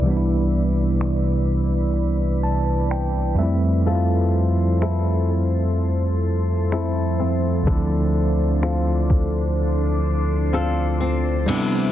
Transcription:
Already playing: ambient pad C3 E4 B4 D5
0.02 tine electric piano C2 E3
0.06 tine electric piano G3 B3
0.10 tine electric piano D4
0.17 tine electric piano E4
1.01 finger snap
2.43 tine electric piano A5
2.91 tine electric piano G5, finger snap
3.35 tine electric piano F2 G3 E5
3.39 ambient pad F3 A4 C5, tine electric piano A3 C4
3.43 tine electric piano E4
3.86 nylon-string guitar F3 A4
4.81 nylon-string guitar C4 E4 A4, finger snap
6.72 nylon-string guitar C4 E4 A4, finger snap
7.20 nylon-string guitar C4
7.63 tine electric piano D2 E3, nylon-string guitar D3, ambient pad D4, kick
7.67 tine electric piano A3 C4, nylon-string guitar A4
7.72 tine electric piano F3 E4
8.62 nylon-string guitar C4 F4 A4, finger snap
9.10 kick
10.53 nylon-string guitar C4 F4 A4
11.01 nylon-string guitar C4
11.46 nylon-string guitar C3, tine electric piano G3 B3 D4, ambient pad D4 G4 B4 E5, closed hi-hat, crash
11.51 tine electric piano E4

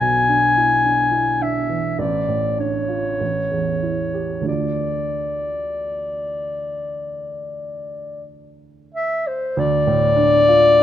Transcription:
Already playing: grand piano B1, clarinet G#5
0.00 grand piano B2
0.28 grand piano D4
0.57 grand piano E4
0.84 grand piano D4
1.12 grand piano E4
1.41 grand piano D4, clarinet E5
1.69 grand piano E3
1.99 grand piano A1, clarinet D5
2.28 grand piano A2
2.58 grand piano D4, clarinet C#5
2.88 grand piano F4
3.21 grand piano A1
3.51 grand piano E2
3.83 grand piano E4
4.14 grand piano G4
4.41 grand piano D2 A3 D4
4.45 grand piano F4, clarinet D5
8.94 clarinet E5
9.27 clarinet C5
9.57 grand piano D2, clarinet D5
9.87 grand piano A2
10.16 grand piano D4
10.48 grand piano F4

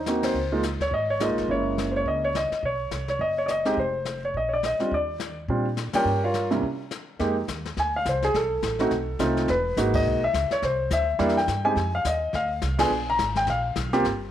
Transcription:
Already playing: upright bass D#2
0.06 grand piano A#3 C4 D#4 F#4, snare, hi-hat pedal
0.23 grand piano C5, snare, ride
0.34 upright bass C#2, brush sweep
0.52 grand piano G#3 A#3 D#4 F4
0.63 snare, hi-hat pedal
0.79 upright bass D2, grand piano C#5, snare
0.91 upright bass G#1, grand piano D#5, brush sweep, kick
1.10 grand piano C#5
1.20 grand piano G#3 A#3 D#4 F4 D#5, snare, hi-hat pedal
1.29 upright bass A#1
1.38 upright bass G1, snare
1.48 upright bass F#1, grand piano G#3 A#3 C#4 E4 C#5, brush sweep, kick
1.78 snare, hi-hat pedal
1.91 grand piano C5
1.96 grand piano C#5
2.06 upright bass C#2, grand piano D#5, brush sweep, kick
2.25 grand piano C#5
2.35 grand piano D#5, snare, hi-hat pedal
2.51 muted upright bass stroke, snare
2.63 upright bass B1, grand piano C#5, brush sweep, kick
2.91 upright bass C2, snare, hi-hat pedal
3.08 grand piano C#5, snare
3.19 upright bass F#1, grand piano D#5, brush sweep, kick
3.38 grand piano C#5
3.46 grand piano D5, snare, hi-hat pedal
3.51 grand piano D#5
3.65 grand piano G#3 C4 D#4 G4, snare
3.77 upright bass F1, grand piano C5, brush sweep, kick
4.05 snare, hi-hat pedal
4.25 grand piano C#5
4.34 upright bass A#1, grand piano D#5, brush sweep, kick
4.49 grand piano C#5
4.53 grand piano D5
4.63 grand piano D#5, snare, hi-hat pedal
4.79 grand piano G3 C4 D4 F4, muted upright bass stroke, snare
4.91 upright bass D#2, grand piano D5, brush sweep, kick
5.20 snare, hi-hat pedal
5.48 upright bass A#2, grand piano G3 C4 D4 F4, brush sweep, kick
5.77 snare, hi-hat pedal
5.93 grand piano G3 A#3 C#4 F4 G4 A#4 C#5 G5, muted upright bass stroke, snare, ride
6.05 upright bass G2, brush sweep
6.24 grand piano F4 A#4 C#5 F5
6.34 snare, hi-hat pedal
6.51 grand piano C3 G3 A#3 C#4 E4, snare
6.62 brush sweep, kick
6.91 snare, hi-hat pedal
7.19 upright bass F2, grand piano G#3 A#3 D#4 G4, brush sweep, kick, snare
7.48 upright bass D#2, kick, snare, hi-hat pedal
7.65 snare
7.77 upright bass D2, grand piano G#5, brush sweep, kick, snare
7.96 grand piano F5
8.05 upright bass C2, grand piano C5, kick, snare, hi-hat pedal
8.22 grand piano G#4, snare
8.34 upright bass B1, grand piano A4, brush sweep, kick, snare
8.63 upright bass A1, kick, snare, hi-hat pedal
8.79 grand piano A3 C4 D#4 F#4, snare
8.91 upright bass B1, brush sweep, kick, snare
9.19 upright bass C2, grand piano A3 C4 D#4 F4, kick, snare, hi-hat pedal
9.37 snare
9.48 upright bass E1, grand piano B4, brush sweep, kick, snare
9.77 upright bass G#1, grand piano G#3 A#3 D#4 F#4, kick, snare, hi-hat pedal
9.94 grand piano D#5, kick, crash
10.04 upright bass B1, brush sweep
10.24 grand piano E5
10.33 upright bass C#2, kick, snare, hi-hat pedal
10.51 grand piano C#5, muted upright bass stroke, snare
10.62 upright bass C2, grand piano C5, brush sweep, kick, snare
10.90 upright bass D2, grand piano E5, kick, snare, hi-hat pedal
11.19 upright bass E2, grand piano G3 A#3 D4 E4, brush sweep, kick, snare
11.29 snare
11.37 grand piano G5, snare
11.48 upright bass G2, kick, snare, hi-hat pedal
11.64 grand piano G#3 C4 D#4 G4 G#5
11.76 upright bass F2, brush sweep, kick, snare
11.95 grand piano F5
12.05 upright bass D#2, grand piano D#5, kick, snare, hi-hat pedal
12.33 upright bass D2, grand piano F5, brush sweep, kick, snare
12.62 upright bass C2, kick, snare, hi-hat pedal
12.78 grand piano B3 D4 F4 G#4 G#5, snare, ride
12.90 upright bass A#1, brush sweep
13.10 grand piano A#5
13.19 upright bass G#1, kick, snare, hi-hat pedal
13.35 grand piano G5, snare
13.47 upright bass A#1, grand piano F5, brush sweep, kick, snare
13.76 upright bass B1, kick, snare, hi-hat pedal
13.93 grand piano A#3 C4 F4 G4, snare
14.04 upright bass G1, brush sweep, kick, snare

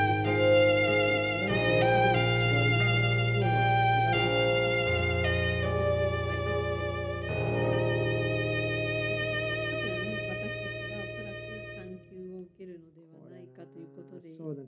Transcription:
Already playing: harp G#1 G#2, violin G5
0.25 harp G#3 F4 C5, violin F5
0.87 harp G#3
1.49 harp A#1, violin D#5
1.81 violin G5
2.14 harp A#2, violin F5
2.79 harp G3 G4 D#5
3.44 harp G3, violin G5
4.12 harp A#1, violin F5
4.86 harp F2
5.24 violin D#5
5.63 harp G#3 G4 D5, violin D5
6.46 harp G#3
7.26 harp D#1, violin D#5
7.37 harp A#1
7.46 harp G3
7.54 harp A#3
7.63 harp D#4
7.72 harp G4

